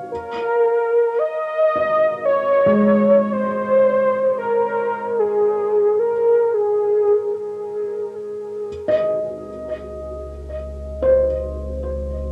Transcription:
0, 0, Header, 1, 4, 480
1, 0, Start_track
1, 0, Key_signature, -5, "major"
1, 0, Tempo, 1071429
1, 45, Time_signature, 4, 2, 24, 8
1, 5518, End_track
2, 0, Start_track
2, 0, Title_t, "Felt piano"
2, 0, Program_c, 0, 0
2, 0, Control_c, 0, 64, 127
2, 0, Note_on_c, 0, 77, 42
2, 50, Control_c, 0, 64, 0
2, 132, Control_c, 0, 64, 127
2, 787, Note_on_c, 0, 75, 46
2, 881, Note_off_c, 0, 77, 0
2, 1193, Note_on_c, 0, 56, 45
2, 2740, Note_off_c, 0, 75, 0
2, 3147, Note_off_c, 0, 56, 0
2, 3891, Control_c, 0, 64, 0
2, 3979, Note_on_c, 0, 75, 49
2, 3981, Control_c, 0, 64, 127
2, 4939, Note_on_c, 0, 72, 49
2, 5036, Note_off_c, 0, 75, 0
2, 5518, Note_off_c, 0, 72, 0
2, 5518, End_track
3, 0, Start_track
3, 0, Title_t, "Soft synth lead"
3, 0, Program_c, 1, 80
3, 52, Note_on_c, 1, 70, 105
3, 530, Note_on_c, 1, 75, 116
3, 537, Note_off_c, 1, 70, 0
3, 1008, Note_off_c, 1, 75, 0
3, 1010, Note_on_c, 1, 73, 105
3, 1490, Note_on_c, 1, 72, 114
3, 1497, Note_off_c, 1, 73, 0
3, 1962, Note_off_c, 1, 72, 0
3, 1965, Note_on_c, 1, 70, 105
3, 2325, Note_on_c, 1, 68, 86
3, 2332, Note_off_c, 1, 70, 0
3, 2683, Note_on_c, 1, 70, 87
3, 2690, Note_off_c, 1, 68, 0
3, 2929, Note_on_c, 1, 68, 83
3, 2936, Note_off_c, 1, 70, 0
3, 3407, Note_off_c, 1, 68, 0
3, 5518, End_track
4, 0, Start_track
4, 0, Title_t, "Sub bass"
4, 0, Program_c, 2, 38
4, 3882, Note_on_c, 2, 37, 101
4, 5518, Note_off_c, 2, 37, 0
4, 5518, End_track
0, 0, End_of_file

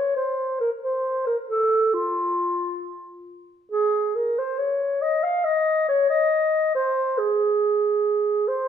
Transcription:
0, 0, Header, 1, 2, 480
1, 0, Start_track
1, 0, Tempo, 887574
1, 565, Time_signature, 3, 2, 24, 8
1, 2009, Tempo, 863309
1, 4770, End_track
2, 0, Start_track
2, 0, Title_t, "Clarinet"
2, 0, Program_c, 0, 71
2, 0, Note_on_c, 0, 73, 56
2, 86, Note_off_c, 0, 73, 0
2, 90, Note_on_c, 0, 72, 55
2, 322, Note_off_c, 0, 72, 0
2, 326, Note_on_c, 0, 70, 59
2, 380, Note_off_c, 0, 70, 0
2, 446, Note_on_c, 0, 72, 61
2, 680, Note_off_c, 0, 72, 0
2, 686, Note_on_c, 0, 70, 54
2, 740, Note_off_c, 0, 70, 0
2, 807, Note_on_c, 0, 69, 60
2, 1048, Note_on_c, 0, 65, 50
2, 1056, Note_off_c, 0, 69, 0
2, 1772, Note_off_c, 0, 65, 0
2, 2011, Note_on_c, 0, 68, 70
2, 2252, Note_on_c, 0, 70, 64
2, 2260, Note_off_c, 0, 68, 0
2, 2381, Note_on_c, 0, 72, 57
2, 2389, Note_off_c, 0, 70, 0
2, 2493, Note_on_c, 0, 73, 64
2, 2501, Note_off_c, 0, 72, 0
2, 2733, Note_on_c, 0, 75, 57
2, 2742, Note_off_c, 0, 73, 0
2, 2853, Note_on_c, 0, 77, 64
2, 2861, Note_off_c, 0, 75, 0
2, 2971, Note_on_c, 0, 75, 67
2, 2979, Note_off_c, 0, 77, 0
2, 3211, Note_off_c, 0, 75, 0
2, 3215, Note_on_c, 0, 73, 71
2, 3329, Note_off_c, 0, 73, 0
2, 3333, Note_on_c, 0, 75, 67
2, 3686, Note_off_c, 0, 75, 0
2, 3696, Note_on_c, 0, 72, 70
2, 3937, Note_on_c, 0, 68, 67
2, 3946, Note_off_c, 0, 72, 0
2, 4658, Note_on_c, 0, 72, 71
2, 4667, Note_off_c, 0, 68, 0
2, 4770, Note_off_c, 0, 72, 0
2, 4770, End_track
0, 0, End_of_file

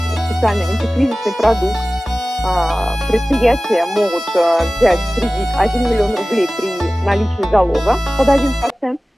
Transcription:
0, 0, Header, 1, 4, 480
1, 0, Start_track
1, 0, Key_signature, 3, "major"
1, 0, Tempo, 631579
1, 1809, Time_signature, 4, 2, 24, 8
1, 6614, End_track
2, 0, Start_track
2, 0, Title_t, "Violin"
2, 0, Program_c, 0, 40
2, 0, Note_on_c, 0, 76, 104
2, 126, Note_on_c, 0, 78, 102
2, 138, Note_off_c, 0, 76, 0
2, 367, Note_on_c, 0, 76, 101
2, 379, Note_off_c, 0, 78, 0
2, 612, Note_on_c, 0, 73, 86
2, 624, Note_off_c, 0, 76, 0
2, 851, Note_on_c, 0, 71, 93
2, 862, Note_off_c, 0, 73, 0
2, 1091, Note_on_c, 0, 78, 105
2, 1102, Note_off_c, 0, 71, 0
2, 1570, Note_off_c, 0, 78, 0
2, 1573, Note_on_c, 0, 78, 115
2, 2051, Note_on_c, 0, 80, 118
2, 2063, Note_off_c, 0, 78, 0
2, 2528, Note_off_c, 0, 80, 0
2, 2532, Note_on_c, 0, 80, 104
2, 3013, Note_on_c, 0, 76, 110
2, 3024, Note_off_c, 0, 80, 0
2, 3483, Note_off_c, 0, 76, 0
2, 3488, Note_on_c, 0, 76, 109
2, 3971, Note_on_c, 0, 78, 109
2, 3982, Note_off_c, 0, 76, 0
2, 4688, Note_on_c, 0, 76, 96
2, 4700, Note_off_c, 0, 78, 0
2, 5409, Note_off_c, 0, 76, 0
2, 5891, Note_on_c, 0, 76, 101
2, 6614, Note_off_c, 0, 76, 0
2, 6614, End_track
3, 0, Start_track
3, 0, Title_t, "Five-string banjo"
3, 0, Program_c, 1, 105
3, 0, Note_on_c, 1, 50, 71
3, 0, Note_on_c, 1, 59, 61
3, 0, Note_on_c, 1, 69, 67
3, 126, Note_on_c, 1, 64, 56
3, 363, Note_off_c, 1, 64, 0
3, 366, Note_off_c, 1, 59, 0
3, 366, Note_on_c, 1, 59, 63
3, 389, Note_off_c, 1, 69, 0
3, 607, Note_on_c, 1, 64, 58
3, 843, Note_off_c, 1, 64, 0
3, 846, Note_on_c, 1, 69, 64
3, 1086, Note_on_c, 1, 64, 60
3, 1323, Note_off_c, 1, 69, 0
3, 1326, Note_on_c, 1, 69, 68
3, 1557, Note_off_c, 1, 59, 0
3, 1566, Note_on_c, 1, 59, 63
3, 1809, Note_off_c, 1, 50, 0
3, 1855, Note_off_c, 1, 59, 0
3, 2047, Note_off_c, 1, 64, 0
3, 2047, Note_on_c, 1, 64, 55
3, 2288, Note_on_c, 1, 61, 59
3, 2390, Note_off_c, 1, 69, 0
3, 2527, Note_off_c, 1, 64, 0
3, 2527, Note_on_c, 1, 64, 65
3, 2769, Note_on_c, 1, 69, 68
3, 3005, Note_off_c, 1, 64, 0
3, 3009, Note_on_c, 1, 64, 62
3, 3248, Note_off_c, 1, 69, 0
3, 3248, Note_on_c, 1, 69, 70
3, 3479, Note_off_c, 1, 61, 0
3, 3488, Note_on_c, 1, 61, 61
3, 3723, Note_off_c, 1, 61, 0
3, 3726, Note_on_c, 1, 55, 77
3, 3967, Note_off_c, 1, 64, 0
3, 3967, Note_on_c, 1, 64, 55
3, 4208, Note_on_c, 1, 61, 61
3, 4312, Note_off_c, 1, 69, 0
3, 4446, Note_off_c, 1, 64, 0
3, 4446, Note_on_c, 1, 64, 62
3, 4684, Note_off_c, 1, 55, 0
3, 4688, Note_on_c, 1, 50, 78
3, 4736, Note_off_c, 1, 61, 0
3, 4929, Note_off_c, 1, 64, 0
3, 4929, Note_on_c, 1, 64, 56
3, 5168, Note_on_c, 1, 69, 68
3, 5407, Note_on_c, 1, 59, 66
3, 5644, Note_off_c, 1, 50, 0
3, 5647, Note_on_c, 1, 57, 84
3, 5696, Note_off_c, 1, 59, 0
3, 5888, Note_off_c, 1, 64, 0
3, 5888, Note_on_c, 1, 64, 59
3, 6128, Note_on_c, 1, 61, 65
3, 6232, Note_off_c, 1, 69, 0
3, 6359, Note_off_c, 1, 64, 0
3, 6368, Note_on_c, 1, 64, 64
3, 6605, Note_off_c, 1, 61, 0
3, 6614, Note_off_c, 1, 57, 0
3, 6614, Note_off_c, 1, 64, 0
3, 6614, End_track
4, 0, Start_track
4, 0, Title_t, "Sub bass"
4, 0, Program_c, 2, 38
4, 0, Note_on_c, 2, 40, 91
4, 783, Note_off_c, 2, 40, 0
4, 1087, Note_on_c, 2, 35, 82
4, 1503, Note_off_c, 2, 35, 0
4, 1566, Note_on_c, 2, 35, 108
4, 1647, Note_off_c, 2, 35, 0
4, 1807, Note_on_c, 2, 33, 97
4, 2703, Note_off_c, 2, 33, 0
4, 3490, Note_on_c, 2, 37, 89
4, 3569, Note_off_c, 2, 37, 0
4, 3610, Note_on_c, 2, 28, 72
4, 3689, Note_off_c, 2, 28, 0
4, 3728, Note_on_c, 2, 33, 98
4, 4624, Note_off_c, 2, 33, 0
4, 5167, Note_on_c, 2, 40, 87
4, 5583, Note_off_c, 2, 40, 0
4, 5648, Note_on_c, 2, 33, 90
4, 6544, Note_off_c, 2, 33, 0
4, 6614, End_track
0, 0, End_of_file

